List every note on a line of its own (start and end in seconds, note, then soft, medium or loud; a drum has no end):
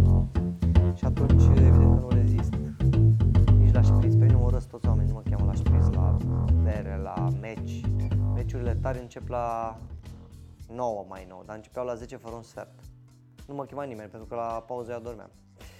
0.00 0.16 F1 loud
0.21 muted upright bass stroke soft
0.35 0.46 F2 loud
0.62 0.73 E2 loud
0.75 0.88 F2 loud
1.03 1.15 E1 medium
1.17 1.28 D#1 medium
1.30 1.53 E1 loud
1.57 1.92 E1 loud
2.11 2.34 G1 loud
2.38 2.51 D2 medium
2.53 2.64 D2 medium
2.80 2.91 C2 medium
2.93 3.05 A1 loud
3.20 3.33 F1 medium
3.35 3.46 F#1 loud
3.48 3.71 G1 loud
3.75 3.98 G1 loud
4.02 4.25 A1 medium
4.29 4.53 F1 loud
4.84 5.07 F1 medium
5.26 5.37 G1 medium
5.39 5.51 E1 medium
5.53 5.64 D#1 medium
5.66 5.89 E1 loud
5.93 6.16 E1 loud
6.21 6.44 E1 medium
6.48 6.71 E2 loud
6.75 6.98 D2 loud
7.17 7.28 C2 loud
7.57 7.80 F#1 medium
7.84 8.07 G1 loud
8.11 8.34 G1 loud
8.39 8.67 A1 medium
8.66 8.89 F1 medium
9.21 9.44 F1 medium
9.63 9.73 G1 loud
9.75 9.88 E1 medium
9.90 10.01 D#1 loud
10.03 10.26 E1 loud
10.30 10.53 E1 loud
10.57 10.80 E1 medium
10.84 11.07 E2 medium
11.12 11.35 D3 loud
11.53 11.64 D2 medium
11.94 12.17 C#2 medium